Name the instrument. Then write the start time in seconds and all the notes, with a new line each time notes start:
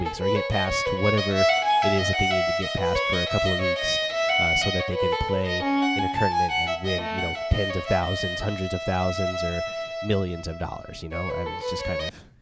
violin
0.05 A4
0.20 B4
0.36 C#5
0.53 D#5
0.68 C#5
0.85 B4
1.00 C#5
1.17 D#5
1.33 E5
1.49 F#5
1.65 G#5
1.82 E5
1.98 D#5
2.16 F#5
2.31 E5
2.62 D#5
2.80 B4
2.95 C#5
3.13 D#5
3.29 E5
3.46 D#5
3.62 C#5
3.79 D#5
4.12 E5
4.29 F#5
4.62 D#5
4.79 C#5
4.94 B4
5.12 A4
5.28 B4
5.46 D#5
5.63 C#4
5.82 F#5
5.99 G#5
6.16 A5
6.34 G#5
6.51 F#5
6.67 E5
6.86 D#5
7.01 A3
7.18 F#5
7.35 E5
7.53 D#5
7.70 C#5
7.88 E5
8.04 D#5
8.40 E5
11.11 C#5
11.29 B4
11.46 A4
11.63 B4
11.82 C#5
11.99 D#5